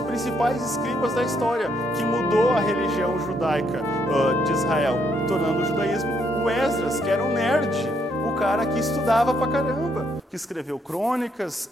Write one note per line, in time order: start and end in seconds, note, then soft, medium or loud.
0.00 0.56 D3 soft
0.00 0.60 A#3 soft
0.00 0.58 D4 soft
0.00 0.57 G4 medium
0.04 0.59 D2 soft
0.58 1.11 F1 soft
0.58 1.13 D3 soft
0.58 1.14 A3 soft
0.58 0.87 D4 soft
0.58 1.40 F4 medium
0.85 1.14 C4 soft
1.12 1.46 A1 soft
1.12 1.47 C3 soft
1.12 1.47 C4 soft
1.12 1.47 D#4 soft
1.38 1.67 D#4 medium
1.65 2.21 A#1 soft
1.65 1.91 D3 soft
1.65 2.16 A#3 soft
1.65 2.16 D4 soft
1.65 3.52 F4 medium
1.92 2.20 D3 soft
2.19 2.72 C2 soft
2.19 2.47 F3 soft
2.19 2.75 G#3 soft
2.19 2.73 D4 soft
2.46 2.74 D#3 soft
2.73 3.25 D2 soft
2.73 3.26 D3 soft
2.73 2.99 A#3 soft
2.73 3.26 D4 soft
3.00 3.12 A#3 soft
3.26 3.78 C2 soft
3.26 3.79 D3 soft
3.26 3.78 F3 soft
3.26 3.79 F4 soft
3.79 5.89 C2 soft
3.79 4.82 D#3 soft
3.79 4.82 A3 soft
3.79 4.82 F4 soft
3.79 4.05 A4 medium
4.07 4.87 C5 medium
4.85 5.96 D#3 soft
4.85 5.94 A3 soft
4.85 5.91 F4 soft
4.85 5.14 D#5 medium
5.12 5.95 F5 medium
5.93 7.03 D2 soft
5.93 7.02 D3 soft
5.93 7.02 A#3 soft
5.93 7.04 F4 soft
5.93 6.21 G5 medium
6.20 7.03 F5 medium
7.02 7.93 G2 soft
7.02 8.09 D3 soft
7.02 8.09 A#3 soft
7.02 8.10 G4 soft
7.02 7.82 D5 medium
7.83 8.12 D5 medium
8.10 10.20 D#2 soft
8.10 9.03 D#3 soft
8.10 9.16 C4 soft
8.10 9.16 G4 soft
8.10 8.66 C5 medium
8.64 9.19 D5 medium
9.20 9.75 D#3 soft
9.20 9.60 C4 soft
9.20 9.75 G4 soft
9.20 9.75 C5 soft
9.76 10.20 D#3 soft
9.76 10.20 C4 soft
9.76 10.16 G4 soft
9.76 10.12 G4 soft